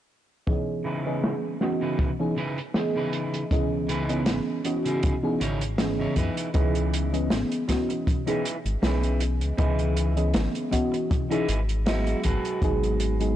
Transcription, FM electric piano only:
0.47 E3 B3 C#4 D#4 G#4
1.05 E3 B3 C#4 G#4 D#5
1.60 E3 B3 C#4 F#4 D#5
2.19 E3 B3 C#4 D#4 G#4
2.74 E3 B3 C#4 G#4 D#5
3.51 E3 B3 C#4 G#4 D#5
4.09 E3 B3 C#4 G#4 D#5
4.65 E3 B3 C#4 F#4 D#5
5.23 E3 B3 C#4 D#4 G#4
5.78 E3 B3 C#4 G#4 D#5
6.53 E3 B3 C#4 G#4 D#5
7.12 E3 B3 C#4 G#4 D#5
7.67 E3 B3 C#4 F#4 D#5
8.26 E3 B3 C#4 D#4 G#4
8.82 E3 B3 C#4 G#4 D#5
9.58 E3 B3 C#4 G#4 D#5
10.16 E3 B3 C#4 G#4 D#5
10.71 E3 B3 C#4 F#4 D#5
11.30 E3 B3 C#4 D#4 G#4
11.86 F#3 G#3 B3 G#4 D#5
12.62 F#3 G#3 B3 D#4 G#4
13.20 F#3 G#3 B3 D#4 G#4

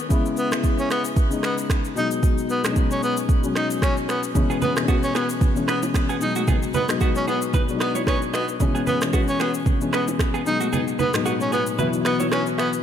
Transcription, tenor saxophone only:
0.38 B3
0.79 C#4
0.91 B3
1.44 B3
1.97 D#4
2.50 B3
2.91 C#4
3.03 B3
3.56 D#4
3.83 C#4
4.09 B3
4.62 B3
5.03 C#4
5.15 B3
5.69 B3
6.22 D#4
6.75 B3
7.16 C#4
7.28 B3
7.81 B3
8.08 C#4
8.35 B3
8.88 B3
9.29 C#4
9.41 B3
9.94 B3
10.47 D#4
11.00 B3
11.41 C#4
11.53 B3
12.06 B3
12.32 C#4
12.59 B3

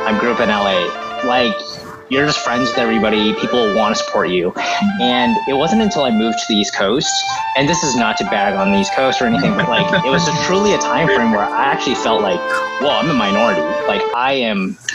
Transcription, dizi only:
Already playing: A4
0.25 D5
0.70 C5
1.17 D5
2.43 D5
2.73 G4
3.05 A4
3.35 D5
4.57 F5
4.88 G5
5.10 C6
5.17 A5
5.47 G5
5.71 G5
5.78 F5
6.41 F5
7.03 G5
7.29 C6
7.36 A5
7.66 A5
7.81 A5
7.99 F5
8.29 G5
8.58 A5
8.89 G5
9.19 F5
9.48 D5
10.39 D5
11.63 G4
11.95 A4
12.08 A4
12.25 C5
12.88 D5
13.19 D5
13.81 A4
14.10 C5

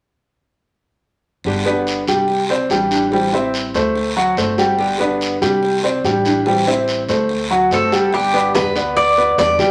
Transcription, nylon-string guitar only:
1.45 B2 D3 G3 B3 G4
1.66 D3 G3 B3 G4
2.30 muted nylon-string guitar stroke
2.70 E3 G3 D4 E4
2.91 E3 G3 D4 E4
3.11 E3 G3 C4 E4
3.32 G3 C4 E4
3.95 muted nylon-string guitar stroke
4.37 D3 A3 C4 F#4
4.58 A3 C4 F#4
4.78 B2 D3 G3 B3 G4
4.99 D3 G3 B3 G4
5.62 muted nylon-string guitar stroke
6.04 E3 G3 D4 E4
6.26 E3 G3 D4 E4
6.46 E3 G3 C4 E4
6.67 G3 C4 E4
7.30 muted nylon-string guitar stroke
7.72 D3 A3 C4 F#4
7.92 A3 C4 F#4
8.13 B2 D3 G3 B3 G4
8.54 B2 D3 G3 B3 G4
8.75 G3 B3 G4
8.96 muted nylon-string guitar stroke
9.38 B2 D3 G3 B3 G4
9.59 G3 B3 G4

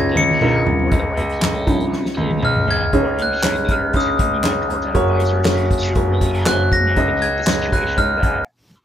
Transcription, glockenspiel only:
Already playing: G#6
0.17 C#7
2.45 F6
2.71 G#6
3.22 F#6
3.71 F6
3.97 D#6
6.47 F#6
6.73 A#6
7.22 G#6
7.73 F#6
7.98 F6

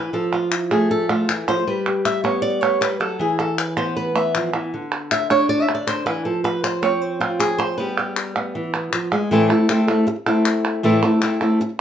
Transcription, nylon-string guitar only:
Already playing: E3 B4
0.13 F3 A4
0.33 F4
0.52 E4
0.71 A3 G#4
0.91 A4
1.09 A3 F4
1.29 E3
1.48 F3 C5
1.67 G3 B4
1.88 G4
2.05 E5
2.24 B3 C#5
2.42 D5
2.62 B3 C#5
2.81 G3 B4
3.00 F#3 A4
3.19 E3 G#4
3.39 A4
3.58 B4
3.77 B3 C5
3.96 B4
4.15 B3 E5
4.35 F3
4.54 E3
4.74 D3
5.12 E5
5.30 D4 C#5
5.49 D5
5.62 E5
5.69 D4
5.75 D5
5.87 D3 C5
6.06 E3 B4
6.25 F3 A4
6.44 B4
6.64 C5
6.83 C4 C#5
7.01 C5
7.20 C4 F4
7.40 G#4
7.58 C5
7.78 G3 B3 G4 B4
7.99 G4
8.37 B3
8.55 E3
8.75 B3
8.93 F3
9.12 G#3
9.31 A2 E3 A3 C4 E4 A4
9.50 A3 C4 E4 A4
9.69 A3 C4 E4 A4
9.88 A3 C4 E4 A4
10.07 muted nylon-string guitar stroke
10.26 A3 C4 E4 A4
10.83 A2 E3 A3 C4 E4 A4
11.03 A3 C4 E4 A4
11.22 A3 C4 E4 A4
11.41 A3 C4 E4 A4
11.61 muted nylon-string guitar stroke

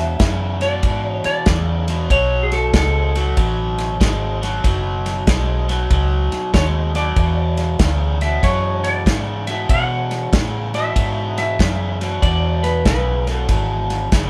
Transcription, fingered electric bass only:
Already playing: E2
0.20 F#2
0.84 G#2
1.25 muted fingered electric bass stroke
1.47 E2
2.11 B1
2.74 C#2
3.38 A1
4.01 G#1
4.64 F#1
5.28 B1
5.91 C#2
6.32 muted fingered electric bass stroke
6.53 D#2
7.17 E2
7.80 D2
8.43 F#2
9.07 G#2
9.70 B2
10.32 A2
10.96 G#2
11.60 F#2
12.23 E2
12.86 B1
13.49 G#1
14.12 F#1

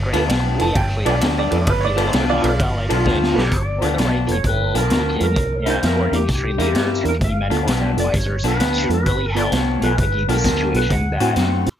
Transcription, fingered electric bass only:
Already playing: G1
0.13 D2
0.29 B1
0.60 F1
0.75 G1
1.06 B1
1.22 D2
1.52 F2
1.67 G1
2.14 C2
2.44 B1
2.60 G1
2.91 B1
3.06 D2
3.36 B1
3.52 G1
3.83 D2
3.98 B1
4.28 F1
4.44 G1
4.74 B1
4.91 D2
5.21 F2
5.36 C2
5.83 F2
6.12 E2
6.29 C2
6.59 E2
6.74 G2
7.05 E2
7.21 G1
7.51 D2
7.67 B1
7.97 F1
8.14 G1
8.43 B1
8.59 D2
8.89 F2
9.06 G1
9.52 C2
9.82 B1
9.98 G1
10.28 B1
10.45 D2
10.74 B1
10.90 D2
11.20 A2
11.36 F#2

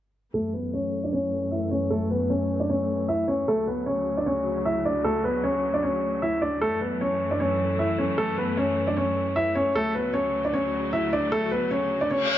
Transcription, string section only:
0.34 F#2 E3 A3
3.48 D2 C#3 F#3
6.61 F#2 E3 A3
9.75 D2 C#3 F#3

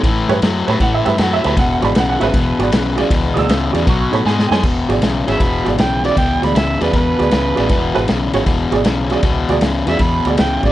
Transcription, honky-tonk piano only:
0.29 G4 B4 C#5
0.66 G4 B4 C#5 B5
0.81 F#5
0.94 E5
1.05 G4 B4 E5
1.09 B5
1.21 F#5
1.33 E5
1.43 G4 B4 E5 B5
1.59 F#5
1.72 F#5
1.82 F#4 G#4 D5 B5
1.98 F#5
2.10 F#5
2.19 F#4 G#4 B4 E5
2.59 F#4 G#4 D5
2.97 F#4 G#4 D5
3.34 F#4 G#4 D5 D#6
3.38 E6
3.72 F#4 G#4 D5
3.90 C#6
4.12 D#4 A4 C#5 B5
4.26 G#5
4.48 D#4 A4 G5
4.52 C#5 G#5
4.89 F#4 G#4 D5
5.27 F#4 G#4 C#5
5.65 F#4 G#4 D5
6.04 F#4 G#4 D5
6.42 F#4 G#4 D5
6.81 F#4 G#4 D5
7.18 F#4 G#4 D5
7.56 F#4 G#4 D5
7.94 F#4 G#4 B4
8.34 F#4 G#4 C#5
8.71 F#4 G#4 D5
9.11 F#4 G#4 D5
9.49 F#4 G#4 D5
9.88 F#4 G#4 D5
10.26 F#4 G#4 D5
10.63 F#4 G#4 D5

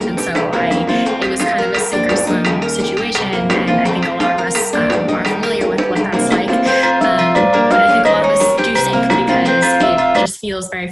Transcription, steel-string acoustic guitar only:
0.01 D#3 G3 C#4 G4
0.36 muted steel-string acoustic guitar stroke
0.53 E3 A#3 C4 E4
0.72 E3 A#3 C4 E4
0.89 E3 A#3 C4 E4
1.05 C3 F3 A3 C4 F4
1.41 F3 A3 C4 F4
1.76 muted steel-string acoustic guitar stroke
1.93 F3 A#3 D4 G4
2.10 F3 A#3 D4 G4
2.27 F3 A#3 D4 G4
2.45 D#3 G3 C#4 G4
2.80 D#3 G3 C#4 G4
3.15 muted steel-string acoustic guitar stroke
3.32 E3 A#3 C4 E4
3.49 E3 A#3 C4 E4
3.67 E3 A#3 C4 E4
3.86 C3 F3 A3 C4 F4
4.20 F3 A3 C4 F4
4.55 muted steel-string acoustic guitar stroke
4.73 F3 A#3 D4 G4
4.91 F3 A#3 D4 G4
5.08 F3 A#3 D4 G4
5.25 D#3 G3 C#4 G4
5.61 D#3 G3 C#4 G4
5.97 muted steel-string acoustic guitar stroke
6.13 E3 A#3 C4 E4
6.31 E3 A#3 C4 E4
6.49 E3 A#3 C4 E4
6.66 C3 F3 A3 C4 F4
7.02 F3 A3 C4 F4
7.37 muted steel-string acoustic guitar stroke
7.54 F3 A#3 D4 G4
7.72 F3 A#3 D4 G4
7.88 F3 A#3 D4 G4
8.06 D#3 G3 C#4 G4
8.40 D#3 G3 C#4 G4
8.76 muted steel-string acoustic guitar stroke
8.92 E3 A#3 C4 E4
9.09 E3 A#3 C4 E4
9.28 E3 A#3 C4 E4
9.45 C3 F3 A3 C4 F4
9.80 F3 A3 C4 F4
10.15 muted steel-string acoustic guitar stroke

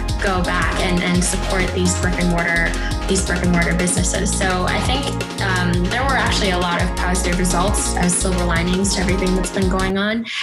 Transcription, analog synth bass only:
Already playing: F1
0.62 F1
1.33 F1
1.68 F2
2.03 F1
2.56 F1
3.09 C2
3.44 A#1
4.15 A#1
4.50 F1
4.85 A#1
5.38 A#1
6.27 A#1
6.97 A#1
7.33 F1
7.68 A#1
8.21 A#1
8.56 A#1
9.01 A#1
9.09 F1
9.80 F1

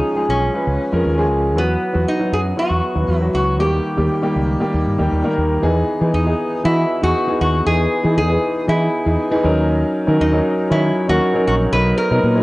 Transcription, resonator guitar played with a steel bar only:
Already playing: D#4
0.30 C#4
1.58 B3
2.08 D#4
2.33 G#4
2.59 F#4
3.16 E4
3.35 F#4
3.60 G4
6.14 D#4
6.65 E4
7.03 F#4
7.41 F#4
7.67 G#4
8.18 G#4
8.69 E4
10.21 D#4
10.72 E4
11.09 F#4
11.47 F#4
11.73 B4
11.98 A#4

